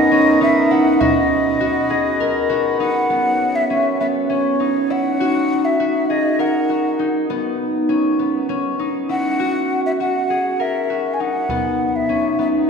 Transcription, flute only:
0.00 0.41 D#5 loud
0.42 0.73 E5 medium
0.71 1.02 F#5 medium
1.00 2.79 D#5 medium
2.80 3.57 F#5 loud
3.55 3.99 E5 medium
4.00 4.07 E5 medium
4.30 4.92 C#5 medium
4.91 5.66 F#5 medium
5.64 6.11 E5 medium
6.10 6.41 D#5 medium
6.40 7.07 F#5 medium
9.10 9.81 F#5 loud
9.86 9.92 E5 medium
10.00 10.62 F#5 medium
10.61 11.15 E5 medium
11.13 11.22 G#5 medium
11.20 11.88 F#5 medium
11.88 11.97 F#5 medium
11.95 12.39 E5 medium
12.40 12.47 E5 medium

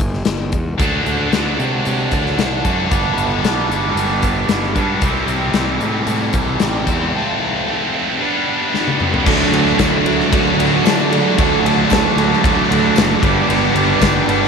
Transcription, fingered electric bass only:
0.00 0.22 G1 medium
0.26 0.50 G1 medium
0.52 0.76 E2 medium
0.79 1.03 D2 medium
1.05 1.29 D2 medium
1.32 1.56 D2 medium
1.59 1.83 C3 medium
1.87 2.10 C3 medium
2.12 2.36 D2 medium
2.39 2.62 C2 medium
2.65 2.89 F#2 medium
2.91 3.15 G1 medium
3.16 3.41 G1 medium
3.43 3.68 B1 medium
3.70 3.94 G1 medium
3.95 4.45 G1 medium
4.49 4.73 G1 medium
4.76 5.00 G2 medium
5.01 5.25 C2 loud
5.26 5.51 C2 medium
5.53 5.78 C2 medium
5.81 6.05 A2 medium
6.06 6.31 A2 medium
6.34 6.58 C2 medium
6.60 6.85 A1 medium
6.86 7.11 E2 medium
9.26 9.43 D2 loud
9.52 9.69 D2 medium
9.79 9.96 D2 medium
10.04 10.22 D2 medium
10.33 10.50 D2 medium
10.57 10.75 D2 medium
10.84 11.19 D3 medium
11.38 11.55 D2 loud
11.64 11.81 D2 medium
11.91 12.08 D2 medium
12.16 12.34 D2 medium
12.44 12.61 D2 loud
12.71 12.88 D2 medium
12.98 13.15 F#1 medium
13.22 13.40 G1 medium
13.48 13.66 G1 loud
13.75 13.92 G1 medium
14.01 14.19 G1 medium
14.27 14.45 G1 medium

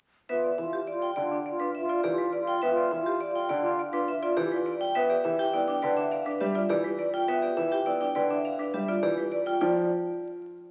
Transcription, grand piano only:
0.29 0.48 B3 medium
0.58 0.77 E3 medium
1.17 1.36 D3 medium
2.04 2.23 E3 medium
2.63 2.81 B3 medium
2.92 3.11 E3 medium
3.50 3.69 D3 medium
4.37 4.56 E3 medium
4.96 5.14 B3 medium
5.25 5.43 E3 medium
5.54 5.73 B3 medium
5.83 6.02 D3 medium
6.41 6.60 G3 medium
6.70 6.89 E3 medium
7.28 7.47 B3 medium
7.57 7.76 E3 medium
7.86 8.05 B3 medium
8.16 8.35 D3 medium
8.74 8.93 G3 medium
9.03 9.22 E3 medium
9.61 9.88 F3 medium

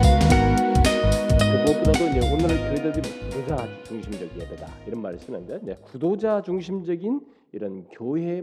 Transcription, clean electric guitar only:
0.05 0.32 F5 medium
0.32 0.82 F#5 loud
0.86 1.40 D#5 loud
1.41 1.95 D#5 loud
1.96 2.20 F#5 loud
2.22 2.49 F5 loud
2.49 3.05 D#5 loud
3.04 3.58 B4 medium
3.59 3.96 B4 medium
3.96 4.09 A#4 medium
4.14 4.41 C#5 medium
4.40 6.27 D#5 medium

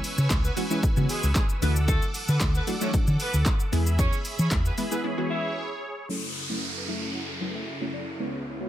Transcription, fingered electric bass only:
0.18 0.26 C#3 loud
0.31 0.48 C#2 medium
0.83 muted fingered electric bass stroke medium
0.97 1.05 C#3 loud
1.23 1.31 C#2 loud
1.62 1.96 D2 loud
2.29 2.37 D3 loud
2.41 2.58 D2 medium
2.94 muted fingered electric bass stroke soft
3.07 3.15 D3 loud
3.34 3.42 D2 loud
3.73 4.06 E2 loud
4.39 4.47 E3 loud
4.52 4.68 E2 medium

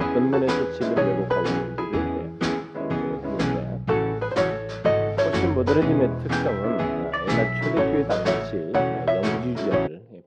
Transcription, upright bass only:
0.00 0.77 E2 medium
0.96 1.74 B1 medium
1.93 2.32 E2 medium
2.42 2.83 D#2 medium
2.90 3.32 C#2 medium
3.39 3.81 B1 medium
3.87 4.27 A1 medium
4.37 4.78 A1 medium
4.85 5.26 G#1 medium
5.33 5.75 F#1 medium
5.82 6.60 E1 loud
6.80 7.21 C#2 medium
7.29 7.70 B1 medium
7.77 8.55 A1 medium
8.74 9.52 E1 medium
9.72 9.88 A1 medium

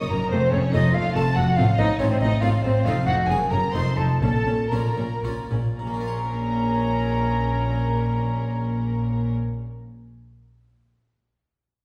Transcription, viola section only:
0.10 0.18 A#3 medium
0.31 0.39 A3 medium
0.52 0.60 A3 medium
0.73 0.81 A3 medium
0.95 1.03 A3 medium
1.15 1.23 A3 medium
1.35 1.43 A3 medium
1.57 1.65 C4 medium
1.79 1.87 C4 medium
2.00 2.08 C4 medium
2.22 2.30 C4 medium
2.42 2.50 C4 medium
2.65 2.73 C4 medium
2.87 2.95 D#4 medium
3.08 3.16 D#4 medium
3.30 3.38 C#4 medium
3.52 3.60 C#4 medium
3.74 3.82 D#4 medium
3.98 4.06 D#4 medium
4.22 4.30 C#4 medium
4.46 4.54 C#4 medium
4.71 4.79 C#4 medium
4.97 5.05 C#4 medium
5.23 5.31 C#4 medium
5.51 5.59 C#4 medium
5.78 9.32 C#4 medium

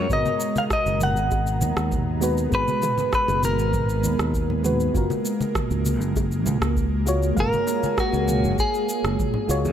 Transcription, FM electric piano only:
0.00 0.08 G#3 medium
0.00 0.11 F4 medium
0.00 0.11 F#4 medium
0.00 0.11 C#5 medium
0.08 2.17 G#3 medium
0.08 2.18 B3 medium
0.08 2.19 F#4 medium
0.13 2.20 A#4 medium
2.21 2.48 G#3 medium
2.21 2.48 B3 medium
2.21 2.49 F#4 medium
2.21 2.49 B4 medium
2.50 4.60 G#3 medium
2.50 4.60 B3 medium
2.50 4.61 F#4 medium
2.55 4.62 G#4 medium
4.63 4.90 G#3 medium
4.63 4.91 B3 medium
4.63 4.91 F#4 medium
4.63 4.92 B4 medium
4.92 7.02 G#3 medium
4.92 7.03 F4 medium
4.92 7.04 F#4 medium
4.97 7.05 A#4 medium
7.06 7.33 G#3 medium
7.06 7.34 F4 medium
7.06 7.34 F#4 medium
7.06 7.34 C#5 medium
7.35 9.45 G#3 medium
7.35 9.46 F#4 medium
7.35 9.45 F5 medium
7.40 9.47 A#4 medium
9.48 9.72 G#3 medium
9.48 9.72 F4 medium
9.48 9.72 F#4 medium
9.48 9.72 C#5 loud

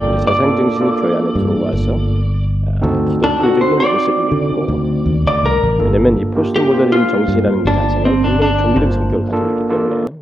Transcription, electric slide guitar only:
0.00 0.24 D5 medium
0.27 2.44 D5 medium
3.24 3.41 D4 medium
3.43 3.59 F#4 medium
3.61 3.78 C5 medium
3.80 5.23 D5 medium
5.27 5.43 D5 medium
5.46 5.80 A#4 medium
6.56 6.91 G4 medium
6.92 7.63 F4 medium
7.67 8.02 D4 medium
8.05 8.23 C4 medium
8.24 8.40 D4 medium
8.42 8.76 D4 medium

